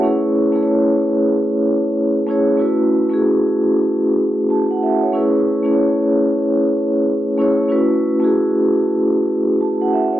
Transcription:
vibraphone
Already playing: C#5
0.02 A3 C#4 E4 G#4
0.06 B4
0.52 A3 C#4 E4 G#4
0.56 B4
0.63 C#5
2.27 A3 C#4 E4 G#4
2.31 C#5
2.57 A3 C#4 E4 F#4
2.61 B4
3.09 A3 C#4 E4 F#4
3.14 G#4
4.50 A5
4.71 F#5
4.83 E5
5.02 C#5
5.12 A3 C#4 E4 G#4
5.17 B4
5.63 A3 C#4 E4 G#4
5.67 B4
5.74 C#5
7.38 A3 C#4 E4 G#4
7.42 C#5
7.68 A3 C#4 E4 F#4
7.72 B4
8.20 A3 C#4 E4 F#4
8.24 G#4
9.61 A5
9.82 F#5
9.94 E5
10.13 C#5

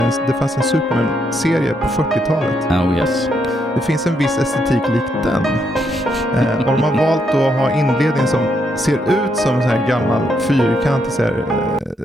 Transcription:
grand piano
0.00 C#4 C#5
0.60 C4 C5
0.91 A#2 G#3 A#3 C#4 A#4
1.81 G#3 G#4
2.11 D#4 D#5
2.41 A#2 G#3 C#4 C#5
3.01 C4 C5
3.31 A#3 A#4
4.23 C#4 C#5
4.53 C#4 C#5
4.84 C4 C5
5.14 G#2 D#3 C4
5.44 D#4 D#5
5.75 C4 C5
6.06 A#3 A#4
6.68 G#3 G#4
6.98 D#4 D#5
7.28 D#4 D#5
7.58 G#3 G#4
7.89 A#3 A#4
8.18 G#2 D#3 C4 C5
9.08 G#3 G#4
9.38 D#4 D#5
9.60 D#5
9.69 C#4 C#5
9.99 F#2 C#3 A#3
10.30 C4 C5
10.59 A#3 A#4
11.50 G#3 G#4

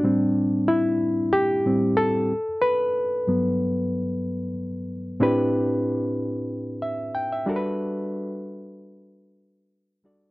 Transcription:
reed electric piano
Already playing: D4
0.03 A2 G3 C4
0.68 E4
1.33 G4
1.66 A2 G3 C4
1.97 A4
2.62 B4
3.27 G2 F#3 B3
5.20 A2 C4 D4 E4 G4 B4
6.82 E5
7.15 G5
7.32 E5
7.46 G3 D4 F#4 A4 A#4
7.56 B4
10.04 G3 D4 F#4 A4 D5

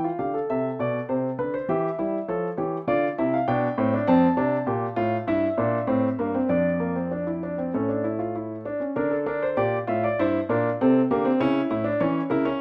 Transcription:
grand piano
0.04 F4
0.19 D3 G4 F5
0.34 A4
0.50 C3 E5
0.79 B2 D5
1.09 C3 C5
1.39 D3 B4
1.54 C5
1.69 E3 G4 E5
1.99 G3 E4
2.28 F3 A4 C#5
2.57 E3 G4 C#5
2.87 D3 F4 D5
3.18 C3 E4 E5
3.34 F5
3.48 B2 D4 G5
3.78 A2 C4
3.94 D4
4.07 F2 C4 A5
4.37 C3 D4
4.66 A#2 G4
4.96 A2 F4
5.27 G2 E4 E5
5.58 A#2 D4
5.87 A2 C4
6.19 G2 A#3
6.35 C4
6.49 F2 D4 D5
6.80 A#3
6.96 C4
7.11 D4
7.27 E4
7.43 D4
7.58 C4
7.74 A2 C#4 A4
7.89 D4
8.04 E4
8.19 F4
8.35 E4
8.65 D4
8.80 C#4
8.96 D3 D4 A#4
9.11 A4
9.26 D4 A#4
9.42 C5
9.57 A#2 G4 D5
9.87 A2 F4 E5
10.04 D5
10.19 G2 E4 C5
10.49 A#2 D4 A#4
10.81 C3 C4 A4
11.11 D3 A#3 G4
11.25 C4
11.40 C#3 C#4 E4
11.71 A2 E4
11.84 D4
12.00 E3 C#4 C#5
12.30 C#3 E4 A#4
12.45 C#4

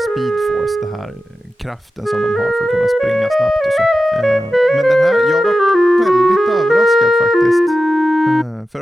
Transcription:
clarinet
0.08 G#4
2.05 G#4
2.37 A#4
2.68 B4
2.99 C#5
3.30 D#5
3.61 C#5
3.78 E5
3.92 D#5
4.23 C#5
4.53 B4
4.69 C#5
4.83 C5
5.12 A#4
5.44 G#4
5.60 G4
5.75 F4
6.05 F#4
6.37 G#4
6.70 A#4
7.35 F4
7.67 D#4

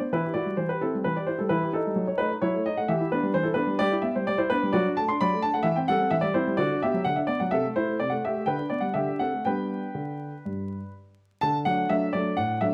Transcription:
grand piano
0.00 B3 C5
0.12 E3 E4 B4
0.25 G4
0.34 E4 F#4 D5
0.46 G3
0.57 E3 C5
0.69 G4 B4
0.81 C4 E4 A4
0.95 G3
1.04 E3 B4
1.16 G4 D5
1.26 E4 C5
1.39 G3 A4
1.49 E3 E4 B4
1.63 G4
1.73 D#4 E4 A4
1.86 G3
1.96 F#3
2.07 D#4 C#5
2.18 A3 D#4 B4
2.42 F#3 E4 C#5
2.55 A3
2.66 D#4 D#5
2.77 A3 F#5
2.88 E3 G4 E5
3.01 E4
3.12 B3 D4 B4
3.23 G3
3.34 E3 C5
3.43 E4 A4
3.54 B3 D4 B4
3.67 G3
3.79 G3 G4 D5
3.92 E4
4.02 B3 E5
4.16 G3 C5
4.27 G3 D5
4.38 E4 C5
4.50 B3 D4 B4
4.63 G3
4.73 F#3 F#4 D5
4.86 D4
4.97 A3 A5
5.08 D4 C6
5.21 F#3 D5 B5
5.33 A3
5.42 D4 A5
5.54 A3 F#5
5.63 E3 E5
5.76 C4 G5
5.88 G3 A4 F#5
6.00 C4
6.11 E3 E5
6.21 G3 D5
6.34 C4 E4 C5
6.47 G3
6.57 D3 F#4 D5
6.71 D4
6.82 B3 G4 E5
6.94 F#3
7.04 D3 F#5
7.16 D4 E5
7.27 B3 D5
7.40 F#3 F#5
7.51 C3 A4 E5
7.64 A3
7.76 A3 E4 C5
7.88 A3
8.00 C3 D5
8.10 A3 F#5
8.25 A3 G4 E5
8.36 A3
8.46 D3 B4 G5
8.58 D4
8.70 B3 D5
8.80 G3 F#5
8.94 D3 G4 E5
9.08 D4
9.19 C4 A4 F#5
9.33 A3
9.45 G3 B3 D4 B4 G5
9.95 D3
10.45 G2
11.41 D3 A5
11.65 F#3 A3 D4 F#5
11.89 F#3 A3 D4 E5
12.13 F#3 A3 D4 D5
12.37 A2 F#5
12.61 F#3 A3 D4 E5

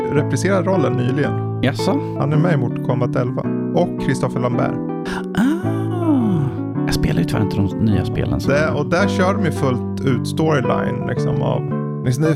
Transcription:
hollow-body jazz guitar
Already playing: B2 E3 B3 D4
0.00 A4
0.15 A2 E3 C#4 E4
0.53 E4
0.71 E3 F#4
1.08 C#4
1.24 A2 G4
1.79 E3 A4
2.16 E4
2.32 D3 F#3 C4 D4
2.71 D4
2.89 D3
3.27 C3
3.44 B2 F#3 A3 D#4
3.82 D#4
3.98 F#3 A4
4.36 A3
4.51 E3 B3 D4 G4
4.89 G4
5.07 F#3
5.44 G3
5.63 A2 E3 C#4 E4 G4
6.02 E4
6.20 E3 F#4
6.58 C#4
6.75 D3 F#3 C4 D4 F#4
7.15 D4
7.31 F#3 A4
7.71 C4
7.90 A2 F#4
8.27 D4
8.44 F#3
8.98 G2 G3 B3 F4 B4
9.38 F4
9.56 G3 G4
10.09 D3
10.48 F4
10.64 G3 B4
11.01 F4
11.17 D3 A3 D4 A4
11.54 F#4
11.71 A3 C5
12.25 D3 D5

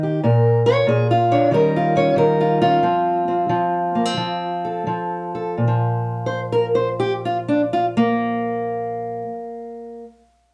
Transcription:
steel-string acoustic guitar
Already playing: D#3 D#4
0.03 G4
0.23 A#2 A#4
0.66 F4 C#5
0.87 A#2 G#4
1.11 F4
1.31 D4 C#5
1.51 D#3 G3 C#4 G4 A#4
1.76 F4
1.96 C#4 C#5
2.16 D#3 A#4
2.41 F4
2.62 C#4 F4
2.83 F3 C4
3.28 C4
3.49 F3
3.95 A#3
4.05 C4
4.17 F3
4.65 A4
4.87 F3
5.35 A4
5.57 A#2
5.68 F3
6.26 C5
6.52 A#4
6.75 C5
7.00 G4
7.25 F4
7.48 D4
7.73 F4
7.97 A#3

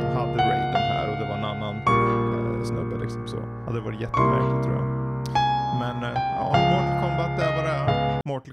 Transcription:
grand piano
Already playing: C#2 F3 A#3 F4 F5
0.39 F#5
0.75 F5
1.86 A#1 G3 A#3 F4 C#6
4.14 C2 G3 C6 C#6
4.18 A#3 E4
5.35 G#5
6.16 G5
6.53 C#2 F3 G#3 G#4 F5
7.41 D#5
7.87 C#2 G#3 B3 G#4 F5

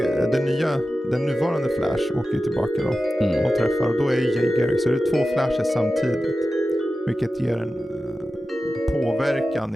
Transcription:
vibraphone
Already playing: B3 C#4 D#4 F4 F#4 G#4 A#4 B4 C#5
0.03 C#4 B4 D#5
0.18 C#4
0.32 B3 F#4 A#4
0.46 F#4
0.60 D#4
0.73 F#4
0.88 D#4
1.02 F#4
1.15 D#4 A#4 C#5
1.29 F#4 G#4 B4
1.43 D#4 A#4 C#5
1.57 F#4 G#4 B4
1.71 F4 F#4 A#4
1.84 D#4 F4 G#4
1.99 D#4 F#4
2.11 F#4
2.24 D#4 F4 G#4
2.38 F#4
2.52 D#4 F#4 A#4
2.65 F#4
2.79 D#4 F#4 C5
2.92 F#4 C5 D#5
3.04 D#4 A#4 C#5
3.18 F#4
3.33 F4 G#4 C5
3.46 D#4 F4 G#4
3.58 D#4 F#4 A#4
3.71 F#4
3.84 F4
3.98 F#4
4.11 F4 G#4 B4
4.23 F#4
4.36 F4 F#4 A#4
4.50 F#4
4.62 F4
4.75 F#4
4.88 F4
5.01 F4
5.14 B3 B4 D#5
5.28 A#4
5.42 D#4
5.56 A#4
5.69 D#4 A#4 C#5
5.83 A#4
5.96 E4 G#4 B4
6.09 G#4
6.24 E4 F#4 A#4
6.38 G#4
6.52 E4 G#4
6.66 G#4
6.79 D#4 F#4
6.94 C#5
7.08 F4
7.23 C#5
7.37 F4
7.51 C#5
7.64 F4
7.79 C#5
7.93 F4
8.07 C#5
8.22 B4
8.36 F4
8.49 C#4 E4 A#4
8.75 C#5
9.02 D#5
9.30 C#4 E4 A#4 E5

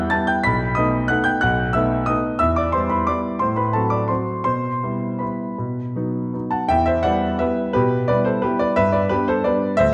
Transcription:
grand piano
Already playing: E2 G3 B3 E4 F#5 G5 F#6 G6
0.10 G3 B3 E4 A5 A6
0.27 G5 G6
0.44 B1 B5 B6
0.75 A3 B3 D#4 D#5 D#6
1.08 A3 B3 D#4 F#5 F#6
1.24 G5 G6
1.41 B1 F#5 F#6
1.73 A3 B3 D#4 E5 E6
2.06 A3 B3 D#4 D#5 D#6
2.39 E2 E5 E6
2.56 D5 D6
2.72 G3 B3 E4 C5 C6
2.90 B4 B5
3.07 G3 B3 E4 D5 D6
3.39 A2 C5 C6
3.56 B4 B5
3.73 F#3 C4 F#4 A4 A5
3.90 D5 D6
4.08 F#3 C4 F#4 C5 C6
4.44 B2 C5 C6
4.83 G3 B3 E4
5.19 G3 B3 E4 B4 B5
5.58 B2
5.96 F#3 B3 D#4
6.33 F#3 B3 D#4
6.51 F#5 A5
6.69 E2 E5 G5
6.86 C5 E5
7.03 G3 B3 E4 D5 F#5
7.39 G3 B3 E4 B4 E5
7.73 B2 G4 B4
8.08 G3 B3 E4 B4 D5
8.25 A4 C5
8.42 G3 B3 E4 G4 B4
8.59 B4 D5
8.76 G2 B4 E5
8.92 B4 D5
9.09 G3 B3 D4 G4 B4
9.28 A4 C5
9.44 G3 B3 D4 B4 D5
9.77 D2 C5 E5

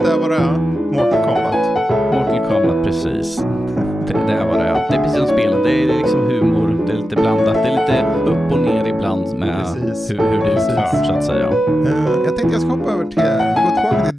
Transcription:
upright piano
0.00 F#3 A3 C4 D#4 B4
0.38 E2 E3
0.75 E3 G#3 D4
0.98 F4 D5
1.11 A1 A2 A4 E5
1.35 A4 F#5
1.52 E3 A3 C#4 B4 G#5
1.76 A4 F#5
1.89 C#2 C#3 A4 E5
2.12 A4 F#5
2.26 E3 A3 C#4 A4 E5
2.49 E4 C#5
2.64 E2 E3 E4 B4
3.01 E3 G#3 B3
3.37 B1 B2
3.76 G#1 G#2
4.14 A1 A2 C#4 A4
4.37 E4 C#5
4.52 E3 A3 C#4 A4 E5
4.75 A4 F#5
4.89 D2 D3 G#4 E5
5.13 F#4 D5
5.28 F#3 A3 D4 E4 C#5
5.52 D#4 B4
5.66 D#2 D#3
5.89 C4 A4
6.03 F#3 A3 C4 D#4 B4
6.41 E2 E3
6.79 F3 G#3 D4
7.16 A1 A2 C#4 A4
7.38 E4 C#5
7.53 E3 A3 C#4 A4 E5
7.77 A4 F#5
7.90 C#2 C#3 E3 A3 C#4 A4 E5
8.14 D4 B4
8.27 E2 E3 G#3 D4 E4 C#5
8.51 D4 B4
8.67 A1 A2 C#4 A4
9.05 E3 A3 C#4
9.43 E2 E3
9.81 E3 A3 C#4
10.19 A1 A2 A4
10.41 C#5
10.55 E3 A3 C#4 E5
10.77 F#5
10.92 D2 D3 E5
11.15 D5
11.30 F#3 A3 D4 C#5
11.51 B4
11.67 D#2 D#3
11.90 A4
12.05 F#3 C4 F#4 B4
12.43 E2 E3
12.80 G#3 D4 F4
13.17 A1 A2 E5
13.40 F#5
13.54 A3 C#4 E4 G#5
13.77 F#5
13.91 C#2 C#3 E5

